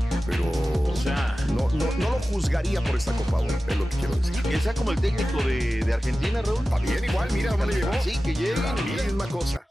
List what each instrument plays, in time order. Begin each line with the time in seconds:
Already playing: acid bass A#2
0.01 closed hi-hat, ride
0.11 sub bass A#1, synth stab F3 C#4 A#4, acid bass C#4, closed hi-hat, open hi-hat, ride, shaker
0.22 sub bass A#1, closed hi-hat, ride, shaker
0.32 acid bass A#3, kick, snare, clap, closed hi-hat, ride, shaker
0.43 acid bass F3, closed hi-hat, mid tom, ride
0.53 sub bass A#1, acid bass C#3, snare, closed hi-hat, open hi-hat, ride, shaker
0.64 sub bass A#1, snare, closed hi-hat, ride, shaker
0.74 acid bass A#2, kick, closed hi-hat, ride, shaker
0.85 acid bass F3, snare, closed hi-hat, ride, shaker
0.96 sub bass A#1, acid bass C#4, closed hi-hat, open hi-hat, mid tom, ride, shaker
1.06 sub bass A#1, acid bass A#2, synth stab F3 C#4 A#4, snare, closed hi-hat, ride, shaker
1.16 acid bass A#3, kick, snare, clap, closed hi-hat, ride, shaker
1.27 closed hi-hat, ride
1.37 sub bass A#1, acid bass C#3, closed hi-hat, open hi-hat, ride, shaker
1.49 sub bass A#1, acid bass C#4, closed hi-hat, mid tom, ride, shaker
1.59 acid bass A#2, kick, closed hi-hat, ride, shaker
1.70 closed hi-hat, ride
1.80 sub bass A#1, synth stab F3 C#4 A#4, acid bass C#4, closed hi-hat, open hi-hat, ride, shaker
1.91 sub bass A#1, clap, closed hi-hat, ride, shaker
2.01 acid bass A#2, kick, snare, clap, closed hi-hat, mid tom, ride, shaker
2.12 acid bass G#2, closed hi-hat, ride
2.22 sub bass A#1, closed hi-hat, open hi-hat, ride, shaker
2.33 sub bass A#1, closed hi-hat, ride, shaker
2.44 acid bass A#2, kick, closed hi-hat, ride, shaker
2.54 closed hi-hat, mid tom, ride, shaker
2.65 sub bass A#1, acid bass A#2, closed hi-hat, open hi-hat, ride, shaker
2.75 sub bass A#1, closed hi-hat, ride, shaker
2.85 acid bass F3, kick, snare, clap, closed hi-hat, ride, shaker
2.96 acid bass A#1, closed hi-hat, ride
3.07 sub bass A#1, acid bass A#3, snare, closed hi-hat, open hi-hat, mid tom, ride, shaker
3.12 snare, closed hi-hat
3.18 sub bass A#1, acid bass A#2, snare, closed hi-hat, ride, shaker
3.23 snare, closed hi-hat
3.28 acid bass A#2, kick, closed hi-hat, ride, shaker
3.39 closed hi-hat, ride
3.49 sub bass A#1, synth stab F3 C#4 A#4, acid bass C#4, closed hi-hat, open hi-hat, mid tom, ride, shaker
3.60 sub bass A#1, closed hi-hat, ride, shaker
3.69 acid bass A#3, kick, snare, clap, closed hi-hat, ride, shaker
3.81 acid bass F3, closed hi-hat, ride
3.91 sub bass A#1, acid bass C#3, snare, closed hi-hat, open hi-hat, ride, shaker
4.02 sub bass A#1, snare, closed hi-hat, mid tom, ride, shaker
4.13 acid bass A#2, kick, closed hi-hat, ride, shaker
4.23 acid bass F3, snare, closed hi-hat, ride, shaker
4.34 sub bass A#1, acid bass C#4, closed hi-hat, open hi-hat, ride, shaker
4.44 sub bass A#1, acid bass A#2, synth stab F3 C#4 A#4, snare, closed hi-hat, ride, shaker
4.54 acid bass A#3, kick, snare, clap, closed hi-hat, mid tom, ride, shaker
4.66 closed hi-hat, ride
4.76 sub bass A#1, acid bass C#3, closed hi-hat, open hi-hat, ride, shaker
4.87 sub bass A#1, acid bass C#4, closed hi-hat, ride, shaker
4.97 acid bass A#2, kick, closed hi-hat, ride, shaker
5.08 closed hi-hat, mid tom, ride
5.18 sub bass A#1, synth stab F3 C#4 A#4, acid bass C#4, closed hi-hat, open hi-hat, ride, shaker
5.29 sub bass A#1, clap, closed hi-hat, ride, shaker
5.39 acid bass A#2, kick, snare, clap, closed hi-hat, ride, shaker
5.50 acid bass G#2, closed hi-hat, ride
5.60 sub bass A#1, closed hi-hat, open hi-hat, mid tom, ride, shaker
5.71 sub bass A#1, closed hi-hat, ride, shaker
5.82 acid bass A#2, kick, closed hi-hat, ride, shaker
5.92 closed hi-hat, ride, shaker
6.03 sub bass A#1, acid bass C#3, closed hi-hat, open hi-hat, ride, shaker
6.13 sub bass A#1, closed hi-hat, mid tom, ride, shaker
6.23 acid bass A#2, kick, snare, clap, closed hi-hat, ride, shaker
6.34 acid bass G#2, closed hi-hat, ride
6.45 sub bass A#1, acid bass A#2, closed hi-hat, open hi-hat, ride, shaker
6.56 sub bass A#1, acid bass A#2, closed hi-hat, ride, shaker
6.65 acid bass A#2, kick, closed hi-hat, mid tom, ride, shaker
6.77 closed hi-hat, ride
6.87 sub bass A#1, synth stab F3 C#4 A#4, acid bass C#4, closed hi-hat, open hi-hat, ride, shaker
6.98 sub bass A#1, closed hi-hat, ride, shaker
7.08 acid bass A#3, kick, snare, clap, closed hi-hat, ride, shaker
7.19 acid bass F3, closed hi-hat, mid tom, ride
7.29 sub bass A#1, acid bass C#3, snare, closed hi-hat, open hi-hat, ride, shaker
7.40 sub bass A#1, snare, closed hi-hat, ride, shaker
7.50 acid bass A#2, kick, closed hi-hat, ride, shaker
7.61 acid bass F3, snare, closed hi-hat, ride, shaker
7.72 sub bass A#1, acid bass C#4, closed hi-hat, open hi-hat, mid tom, ride, shaker
7.82 sub bass A#1, acid bass A#2, synth stab F3 C#4 A#4, closed hi-hat, ride, shaker
7.93 acid bass A#3, kick, clap, closed hi-hat, ride, shaker
8.03 closed hi-hat, ride
8.14 sub bass A#1, acid bass C#3, open hi-hat, ride, shaker
8.25 sub bass A#1, acid bass C#4, closed hi-hat, mid tom, ride, shaker
8.35 acid bass A#2, closed hi-hat, ride, shaker
8.46 closed hi-hat, ride, shaker
8.56 sub bass A#1, synth stab F3 C#4 A#4, acid bass C#4, closed hi-hat, open hi-hat, ride, shaker
8.67 sub bass A#1, clap, closed hi-hat, ride, shaker
8.77 acid bass A#2, snare, clap, closed hi-hat, mid tom, ride, shaker
8.88 acid bass G#2, closed hi-hat, ride, shaker
8.98 sub bass A#1, closed hi-hat, open hi-hat, ride, shaker
9.09 sub bass A#1, closed hi-hat, ride, shaker
9.20 acid bass A#2, closed hi-hat, ride, shaker
9.30 closed hi-hat, mid tom, ride, shaker
9.41 sub bass A#1, acid bass C#3, closed hi-hat, open hi-hat, ride, shaker
9.51 sub bass A#1, closed hi-hat, ride, shaker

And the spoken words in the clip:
pero O sea- no, no, no lo juzgaría por esta Copa Oro, es lo que quiero decir. Que sea como el técnico de, de Argentina, Raúl. Está bien, igual, Sí, mira dónde llegó. Así que lleguen la y mira. misma cosa.